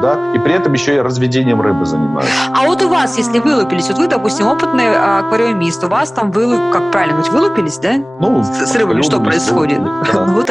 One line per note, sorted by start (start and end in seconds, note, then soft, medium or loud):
0.00 10.45 C3 soft
0.04 0.94 F4 medium
1.39 2.22 C#4 medium
2.22 2.27 C#4 medium
2.26 3.13 C4 medium
3.11 3.55 A#3 loud
3.54 4.38 C4 medium
4.37 6.08 E4 loud
6.52 6.94 F4 loud
6.92 7.77 E4 loud
8.17 8.96 C4 medium
9.02 9.86 C4 medium
9.85 10.29 E4 loud
10.28 10.45 F4 medium